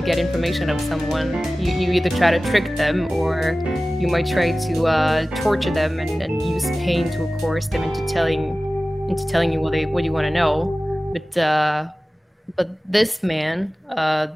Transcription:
Already playing: tonewheel organ G1
0.03 tonewheel organ C#4
0.12 tonewheel organ B1, hi-hat pedal, ride
0.33 tonewheel organ B3, ride
0.45 tonewheel organ D2 D4, ride
0.68 hollow-body jazz guitar G3 B3 F4 A4
0.78 tonewheel organ A1, hi-hat pedal, ride
0.99 tonewheel organ D4, ride
1.10 tonewheel organ B1 C4, ride
1.33 tonewheel organ B1 F4, hollow-body jazz guitar A3 D4 F4
1.44 tonewheel organ D2 E4, hi-hat pedal, ride
1.65 tonewheel organ F#4, kick, crash
1.76 tonewheel organ E2
2.10 tonewheel organ F2 B3, hollow-body jazz guitar E3 G#3 D4 F4, hi-hat pedal, ride
2.33 tonewheel organ C#4
2.43 tonewheel organ A1 C4, hollow-body jazz guitar A3 C4 G4 B4, open hi-hat
2.65 tonewheel organ D4
2.76 closed hi-hat
2.99 tonewheel organ E4
3.09 tonewheel organ E2 G4, open hi-hat
3.32 tonewheel organ F4
3.42 tonewheel organ F4, closed hi-hat
3.65 hollow-body jazz guitar D3 A3 C4 F#4, tonewheel organ F#4
3.75 tonewheel organ D2, open hi-hat
4.09 closed hi-hat
4.29 hollow-body jazz guitar F#3 C4 D#4, open hi-hat
4.41 tonewheel organ G#1, open hi-hat
4.74 tonewheel organ A#3, closed hi-hat
4.96 tonewheel organ G#1 C4
5.08 tonewheel organ A1 A#3, open hi-hat
5.31 hollow-body jazz guitar A3 C4 G4 B4, tonewheel organ C4
5.41 tonewheel organ D2, closed hi-hat
5.63 hollow-body jazz guitar E3 C4 D4 G#4, tonewheel organ D4
5.74 tonewheel organ E2 E4, open hi-hat
5.98 tonewheel organ F4
6.07 tonewheel organ G#4, closed hi-hat
6.28 tonewheel organ A2 A4
6.39 tonewheel organ D2, open hi-hat
6.62 hollow-body jazz guitar D3 A3 C4 F#4, tonewheel organ F#4
6.73 tonewheel organ F4, closed hi-hat
6.94 hollow-body jazz guitar F#3 C4 D#4, tonewheel organ F4, open hi-hat
7.05 tonewheel organ G#1 D#4, open hi-hat
7.39 closed hi-hat
7.71 tonewheel organ G1 G4, hollow-body jazz guitar G3 B3 F4 A4, kick, crash

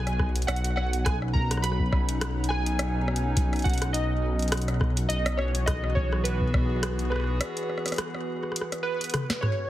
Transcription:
Already playing: detuned saw bass B1, synth texture F#4 F#5, synth keys G#5
0.07 cross-stick, closed hi-hat
0.19 kick, cross-stick
0.36 closed hi-hat
0.42 closed hi-hat
0.47 detuned saw bass B1, analog synth pad B2, synth keys F#5, cross-stick, closed hi-hat
0.56 closed hi-hat
0.64 closed hi-hat
0.69 analog synth pad C#4 D#4
0.74 analog synth pad F#3, synth keys F#5, cross-stick
0.93 closed hi-hat
1.05 synth keys G#5, kick, cross-stick, closed hi-hat
1.22 cross-stick
1.33 synth keys A#5, kick
1.51 cross-stick, closed hi-hat
1.57 cross-stick
1.62 synth keys B5, cross-stick, closed hi-hat
1.72 cross-stick
1.80 kick
1.92 kick, cross-stick
2.09 closed hi-hat
2.21 cross-stick, closed hi-hat
2.44 closed hi-hat
2.49 synth keys G#5, cross-stick
2.66 closed hi-hat
2.79 cross-stick, closed hi-hat
3.08 cross-stick
3.16 closed hi-hat
3.37 kick, closed hi-hat
3.53 cross-stick, closed hi-hat
3.56 closed hi-hat
3.59 closed hi-hat
3.62 synth keys F#5, kick, closed hi-hat
3.65 closed hi-hat
3.70 closed hi-hat
3.74 closed hi-hat
3.78 closed hi-hat
3.82 cross-stick, closed hi-hat
3.93 synth keys D#5, closed hi-hat
4.39 closed hi-hat
4.42 closed hi-hat
4.48 closed hi-hat
4.52 cross-stick, closed hi-hat
4.57 closed hi-hat
4.62 closed hi-hat
4.68 cross-stick, closed hi-hat
4.81 kick, cross-stick
4.97 closed hi-hat
5.09 detuned saw bass B1, analog synth pad E3, synth keys D#5, closed hi-hat
5.14 analog synth pad B3
5.26 cross-stick, closed hi-hat
5.37 analog synth pad F#4, synth keys C#5, cross-stick
5.55 closed hi-hat
5.66 analog synth pad G#4, synth keys D#5, kick, cross-stick, closed hi-hat
5.84 cross-stick
5.95 synth keys C#5, kick
6.13 cross-stick
6.24 synth keys B4, closed hi-hat
6.41 kick
6.54 kick, cross-stick
6.83 cross-stick, closed hi-hat
6.99 closed hi-hat
7.10 synth keys B4, cross-stick
7.16 cross-stick
7.20 cross-stick
7.24 cross-stick
7.41 cross-stick, closed hi-hat
7.57 closed hi-hat
7.70 cross-stick
7.78 cross-stick
7.86 cross-stick, closed hi-hat
7.88 closed hi-hat
7.92 cross-stick, closed hi-hat
7.94 closed hi-hat
7.96 cross-stick, closed hi-hat
7.98 closed hi-hat
8.15 cross-stick
8.43 cross-stick
8.52 cross-stick
8.56 closed hi-hat
8.61 cross-stick
8.72 cross-stick, closed hi-hat
8.83 synth keys B4
9.01 closed hi-hat
9.04 closed hi-hat
9.10 closed hi-hat
9.14 cross-stick, closed hi-hat, mid tom
9.30 cross-stick, snare
9.41 synth keys C#5, cross-stick, mid tom

